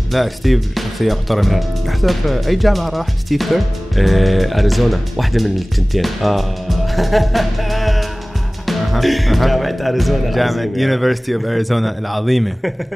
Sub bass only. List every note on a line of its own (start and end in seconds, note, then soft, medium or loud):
0.45 0.70 F1 medium
1.10 1.24 D1 loud
1.43 2.56 D1 loud
2.60 2.71 F1 medium
3.92 4.03 E1 medium
4.07 4.46 D1 loud
4.58 5.08 F1 medium
5.24 5.35 D1 loud
5.72 5.97 F1 medium
6.38 6.52 D1 loud
6.70 7.84 D1 loud
7.88 7.99 F1 medium
9.19 9.30 E1 medium
9.34 9.54 D1 loud
10.00 10.31 D1 loud